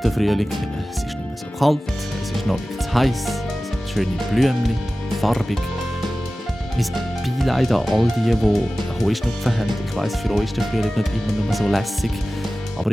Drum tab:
CC |----------------|x---------------|----------------|----------------|
RD |----------------|--x-x-x-x-x-x-x-|x-x-x-x-x-x-x-x-|x-x-x-x-x-x-x-x-|
HH |x---x---x-------|----------------|----------------|----------------|
SD |----o-----------|----o--o----o---|----o--o----o---|----o--o----o---|
BD |o-------o-------|o-------ooo-----|o-------ooo-----|o-------ooo-----|

CC |----------------|x---------------|----------------|
RD |x-x-x-x-x-x-x-x-|--x-x-x-x-x-x-x-|x-x-x-x-x-x-x-x-|
HH |----------------|----------------|----------------|
SD |----o--o----o---|----o--o----o---|----o-------o---|
BD |o-------oo------|o-------ooo-----|o-------ooo-----|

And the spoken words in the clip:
den Frühling. Es ist nicht mehr so kalt, es ist noch nicht zu heiß, es hat schöne Blümchen, farbig. Mein Beileid an all die, die Heuschnupfen haben. Ich weiß, für euch ist der Frühling nicht immer nur so lässig, aber